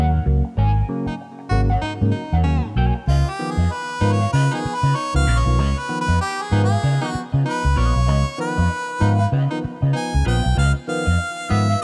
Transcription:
Already playing: D#2 F#3 A#3 A#4 C#5 F#5
0.13 G#2
0.26 C#2 F#3 A#3, muted clean electric guitar stroke
0.45 muted clean electric guitar stroke
0.57 G#1 G#2 A#4 C#5 G#5
0.89 C#3 F#3 A#3
1.06 F#3 A#3 D#4, muted fingered electric bass stroke, muted clean electric guitar stroke
1.21 muted clean electric guitar stroke
1.39 muted clean electric guitar stroke
1.49 G#1 C#3 F#3 A#3 F#4
1.70 A#4 C#5 F#5
1.81 G#2 D#4, muted fingered electric bass stroke, muted clean electric guitar stroke
2.01 G#2 C#3 F#3 A#3, muted clean electric guitar stroke
2.11 F#3 A#3 D#4
2.33 E2 A#4 C#5 F#5
2.43 D#2 F#3 A#3 C#4, muted clean electric guitar stroke
2.63 G#2, muted clean electric guitar stroke
2.76 B1 F#3 A#3 A#4 C#5 G#5
2.95 muted clean electric guitar stroke
3.07 C#2 C#3 F4 B4 D#5
3.27 G4, muted clean electric guitar stroke
3.39 D#3 F3 B3, muted clean electric guitar stroke
3.51 G#4
3.57 F2 F3 B3 F4 B4 D#5
3.71 B4, muted clean electric guitar stroke
3.89 muted clean electric guitar stroke
4.00 G#2 D#3 F3 B3 D#4 F4 B4 F5
4.13 C#5
4.21 F4 B4 F5
4.33 C#3 F4 B4 D#5
4.51 D#3 F3 B3 D#4 G#4
4.64 F3 B3, muted clean electric guitar stroke, muted fingered electric bass stroke
4.75 B4
4.83 C#3 F4 B4 D#5
4.95 D#4 C#5
5.14 C#2 D#3 F3 B3 F5, muted clean electric guitar stroke
5.27 A#1 C#3 F4 B4 D#5
5.39 C#5
5.45 B1 D#3 F3 B3, muted clean electric guitar stroke
5.58 C#2 C#3 F4 B4 D#5
5.78 B4, muted clean electric guitar stroke
5.89 D#3 F3 B3, muted clean electric guitar stroke
6.01 B4
6.08 F2 F3 B3 F4 B4 D#5
6.20 G4, muted clean electric guitar stroke
6.40 G#4, muted clean electric guitar stroke
6.51 G#2 D#3 F3 B3 D#4 F4 B4 F5
6.64 G#4
6.70 F4 B4 F5
6.83 C#3 F4 B4 D#5
7.01 D#3 F3 B3 D#4
7.08 F#4
7.13 F3 B3, muted clean electric guitar stroke, muted fingered electric bass stroke
7.32 C#3 F4 B4 D#5
7.44 F3 B3 D#4 B4
7.64 C#2 C#3, muted clean electric guitar stroke
7.76 A#1 F3 B3 F4 B4 C#5 D#5
7.94 B1, muted clean electric guitar stroke
8.06 C#2 C#3 F4 B4 D#5
8.25 muted clean electric guitar stroke
8.38 D#3 F3 B3 B4, muted clean electric guitar stroke
8.57 F2 F3 B3 F4 B4 D#5
8.69 muted clean electric guitar stroke
8.88 muted clean electric guitar stroke
9.00 G#2 D#3 F3 B3 D#4 F4 B4 F5
9.19 F4 B4 F5
9.32 C#3 F4 B4 D#5
9.50 D#3 F3 B3 D#4
9.64 F3 B3, muted clean electric guitar stroke, muted fingered electric bass stroke
9.82 C#3 F4 B4 D#5
9.93 F3 B3 D#4 G#5
10.13 C#2 C#3, muted clean electric guitar stroke
10.25 A#1 F3 B3 F4 B4 D#5 G5
10.44 B1, muted clean electric guitar stroke
10.55 C#2 C#3 F4 B4 D#5 F5
10.74 muted clean electric guitar stroke
10.88 D#3 F3 B3 F5, muted clean electric guitar stroke
11.06 F2 F4 B4 D#5
11.18 muted clean electric guitar stroke
11.37 muted clean electric guitar stroke
11.49 G#2 D#3 F3 B3 F4 B4 E5 F5
11.69 F4 B4 F5

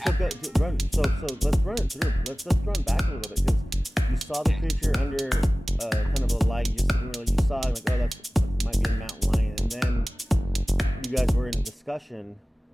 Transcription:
0.07 finger snap, kick, cabasa
0.20 E1
0.31 closed hi-hat
0.44 cabasa
0.55 F#1, kick, cabasa
0.80 closed hi-hat
0.93 F#1, cabasa
1.04 finger snap, kick, cabasa
1.29 closed hi-hat
1.41 F#1, cabasa
1.53 kick, cabasa
1.77 F#1, closed hi-hat
1.90 cabasa
2.02 finger snap, kick, cabasa
2.15 E1
2.26 closed hi-hat
2.39 cabasa
2.50 F#1, kick, cabasa
2.75 closed hi-hat
2.88 F#1, cabasa
2.99 finger snap, kick, cabasa
3.24 closed hi-hat
3.37 F#1, cabasa
3.48 kick, cabasa
3.72 F#1, closed hi-hat
3.85 cabasa
3.97 finger snap, kick, cabasa
4.10 E1
4.21 closed hi-hat
4.34 cabasa
4.46 F#1, kick, cabasa
4.70 closed hi-hat
4.83 F#1, cabasa
4.94 finger snap, kick, cabasa
5.19 closed hi-hat
5.32 F#1, finger snap, cabasa
5.43 kick, cabasa
5.68 F#1, closed hi-hat
5.81 cabasa
5.92 finger snap, kick, cabasa
6.05 F#1
6.16 closed hi-hat
6.29 cabasa
6.41 F#1, kick, cabasa
6.65 closed hi-hat
6.78 F#1, cabasa
6.90 finger snap, kick, cabasa
7.14 closed hi-hat
7.27 F#1, cabasa
7.38 kick, cabasa
7.63 F#1, closed hi-hat
7.76 cabasa
7.87 finger snap, kick, cabasa
8.00 E1
8.12 closed hi-hat
8.24 cabasa
8.36 F#1, kick, cabasa
8.60 closed hi-hat
8.73 F#1, cabasa
8.85 finger snap, kick, cabasa
9.09 closed hi-hat
9.22 F#1, cabasa
9.34 kick, cabasa
9.58 F#1, closed hi-hat
9.71 cabasa
9.82 finger snap, kick, cabasa
9.95 E1
10.07 closed hi-hat
10.19 cabasa
10.31 F#1, kick, cabasa
10.55 closed hi-hat
10.68 F#1, cabasa
10.80 finger snap, kick, cabasa
11.04 closed hi-hat
11.17 F#1, cabasa
11.29 kick, cabasa
11.53 F#1, closed hi-hat
11.66 cabasa

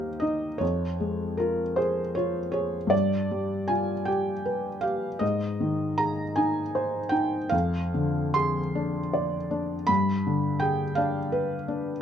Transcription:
Already playing: D#2 G3 D#4 G4 C5 F5 G5
0.20 D#4 D#5
0.58 F2 C#5
1.00 G#3
1.37 F4 A#4
1.76 G#4 C5
2.15 F4 C#5
2.52 G#4 C#5
2.87 G2 D5
3.31 G3
3.68 F4 G#5
4.05 G4 G5
4.46 B4
4.81 G4 F5
5.19 G#2 D#5
5.60 D#3
5.98 G#4 A#5
6.36 D#4 G#5
6.75 C5
7.09 D#4 G5
7.49 F2 F5
7.94 D3
8.34 G#4 C6
8.75 D4
9.13 D5
9.51 D4
9.87 G2 B5
10.27 D3
10.60 G#4 G5
10.95 D4 F5
11.32 B4
11.68 D4

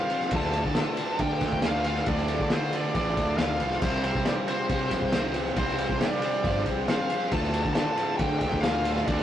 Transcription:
Already playing: C3 G3 C4 F4 G4 C5 F5
0.10 C3 G3 C4 F4 G4 C5, ride
0.20 snare
0.31 D2 A2 D3 A3 F4 A4 D5 F5, kick, ride
0.35 A4 A5
0.42 snare
0.53 D2 A2 D3 A3 F4, ride
0.65 D3, kick
0.74 D2 A2 D3 F4 A4 D5 E5, snare, ride
0.78 A3 F4 A4 A5
0.97 D2 A2 D3 A3 F4, ride
1.19 D2 A2 D3 A3 F4 A4 D5 F5 G5, kick, ride
1.41 D2 A2 D3 A3 F4, kick, ride
1.52 D2, kick
1.62 D2 A2 D3 A3 F4 A4 D5 F5 G5, snare, ride
1.84 D2 A2 D3 A3 F4 F5, ride
1.95 snare
2.06 D2 A2 D3 A3 D4 F4 A4 D5 G5, kick, ride
2.17 snare
2.28 D2 A2 D3 A3 F4, ride
2.40 D3, kick
2.50 D2 A2 D3 A3 F4 A4 C5 D5 F5, snare, ride
2.73 D2 A2 D3 A3 D4 F4 D5, ride
2.94 A1 D2 A2 D3 A3 D4 F4 A4 D5 G5, kick, ride
3.17 D2 A2 D3 A3 F4, kick, ride
3.38 D2 A2 D3 A3 F4 A4 D5 F5, snare, ride
3.51 B3 C4
3.57 D4 E4 F4, ride
3.61 C2 D2 A2 D3 A3 F4
3.65 G4 A4
3.71 B4 C5, snare
3.76 D5 E5
3.82 C2 C3 G3 C4 F4 G4 C5 F5, kick, crash
4.03 C3 G3 C4 F4 G4 C5, ride
4.15 C3, kick
4.25 C3 G3 C4 F4 G4 C5 D5 F5, snare, ride
4.47 C3 G3 C4 F4 G4 C5, ride
4.69 C3 G3 C4 F4 G4 C5 F5, kick, ride
4.91 C2 C3 G3 C4 F4 G4 C5, kick, ride
5.02 C2, kick
5.12 C3 G3 C4 F4 G4 C5 G5, snare, ride
5.34 C3 G3 C4 F4 G4 C5, ride
5.46 snare
5.56 C2 C3 G3 C4 F4 G4 C5 F5, kick, ride
5.67 snare
5.78 C3 G3 C4 F4 G4 C5, ride
5.89 C3, kick
5.98 C3 G3 C4 F4 G4 C5 D5 G5, snare, ride
6.03 G4 C5
6.21 C3 G3 F4 G4 C5, ride
6.25 C4
6.43 G1 C3 G3 C4 F4 G4 C5 F5, kick, ride
6.66 C2 C3 G3 C4 F4 G4 C5, kick, ride
6.87 C3 G3 C4 F4 G4 C5 F5 G5, snare, ride
7.09 C3 G3 C4 F4 G4 C5, ride
7.31 D2 A2 D3 A3 D4 F4 A4 D5 F5 A5, kick, ride
7.43 snare
7.53 D2 A2 D3 A3 F4, ride
7.65 D3, kick
7.74 D2 F4 A4 D5 F5 A5, snare, ride
7.78 A2 D3 A3 F4
7.97 D2 A2 A3 F4, ride
8.01 D3
8.17 D2 A2 D3 F4 A4 D5 F5 G5, kick, ride
8.23 A3 F4
8.39 D2 A3 F4 G4 G5, kick, ride
8.44 D2 A2 D3
8.52 D2, kick
8.61 D2 A2 D3 F4 A4 D5 F5, snare, ride
8.65 A3 F4
8.85 D2 A2 D3 A3 F4, ride
8.96 snare
9.06 D2 A2 D3 A3 D4 F4 A4 D5 G5, kick, ride
9.19 snare

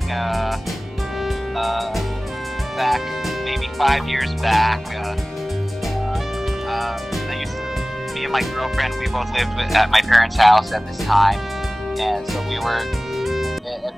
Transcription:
Already playing: G#3 C4
0.01 F2 G#3 C4 F4 G4, kick, shaker
0.33 F1 C4, shaker
0.52 C4 F4 G4, shaker
0.65 G#1 G4, snare, shaker
0.98 C2 G3 C4 D#4 G4, kick, shaker
1.30 G3 C4 D#4 G4, kick, shaker
1.63 D#4, shaker
1.80 C4 D#4 G4, shaker
1.94 G1 G4 A#4, snare, shaker
2.12 C4 D#4 G4
2.21 D5
2.27 C2 C4 C5, shaker
2.45 shaker
2.59 C3 G3 C4 D#4 G4 D5, kick, shaker
2.77 snare
2.92 D#2 C4 C5, shaker
3.10 C4 D#4 G4
3.24 C2 G4, snare, shaker
3.56 D2 G3 C4 D#4 G4 A#4, kick, shaker
3.74 shaker
3.88 D#2 G3 A#3 D#4 G4, kick, shaker
4.21 D#2 D#4, shaker
4.38 A#3 D#4 G4, shaker
4.51 G4, snare, shaker
4.72 A#3 D#4 G4
4.85 D#2 A#3, shaker
5.04 shaker
5.17 D#3 G3 A#3 D#4 G4, kick, shaker
5.36 snare
5.49 G2 A#3, shaker
5.68 A#3 D#4 G4, shaker
5.82 G1 G4, snare, shaker
6.14 A#1 G3 A#3 D#4 G4, kick, shaker
6.19 D5
6.33 shaker
6.46 C2 G3 C4 D#4 G4, kick, shaker
6.50 G4
6.79 D#4, shaker
6.98 C4 D#4 G4, shaker
7.12 G1 G4 C5, snare, shaker
7.30 C4 D#4 G4
7.44 C2 C4 C5, shaker
7.76 C3 G3 C4 D#4 G4, kick, shaker
8.08 C2 C4, shaker
8.12 A#4
8.28 C4 D#4 G4
8.40 C2 G4 C5, snare, shaker
8.73 G1 G3 C4 D#4 G4, kick, shaker
8.92 shaker
9.05 F1 G#3 C4 F4 G#4, kick, shaker
9.38 F1 D#4, shaker
9.56 C4 F4
9.70 snare, shaker
9.90 C4 F4
10.03 F1 C4, shaker
10.35 F2 G#3 C4 F4 G4, kick, shaker
10.67 F1 C4, shaker
10.86 C4 F4 G4
10.99 G#1 G4, snare, shaker
11.31 C2 G3 C4 D#4 G4, kick, shaker
11.50 shaker
11.63 G3 C4 D#4 G4, kick, shaker
11.96 D#4, shaker
12.15 C4 D#4 G4
12.28 G1 G4 A#4, snare, shaker
12.46 C4 D#4 G4
12.60 C2 C4 C5, shaker
12.79 shaker
12.92 C3 G3 C4 D#4 A#4, kick, shaker
12.96 G4
13.11 snare
13.24 D#2 C4 C5, shaker
13.43 C4 D#4 G4, shaker

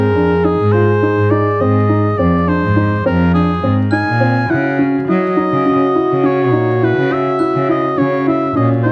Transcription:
Already playing: G#2 G#4 A#4 A#6
0.15 F2 D4
0.44 D#4 G#4
0.59 G#2
0.72 F4 C5
1.03 D#4
1.17 G#2
1.31 D#4 D5
1.61 G#2 C4 D#5
1.89 D#4
2.18 F2 C4 D5
2.47 D4 C5
2.62 G#2
2.76 D#4
3.06 F2 C4 A#4
3.34 D4 G#4
3.63 G#2 C4
3.91 D#4 G#5 F6
4.06 A#2
4.21 C4
4.48 C#3 E4 F#4 F#5
4.79 C#4
5.08 F#3 E4 D#5
5.37 D#4
5.51 C#3
5.66 C#4
5.95 E4
6.10 C#3
6.24 C#4 C#5
6.52 A#2 D#4
6.82 E4 B4
6.97 C#3
7.11 F#4 E5
7.39 E4 F#6
7.55 C#3
7.69 E4 D#5
7.98 C#3 C#4 C#5
8.27 E4 E5
8.55 A#2 C#4 D#5
8.83 D#4 C#5

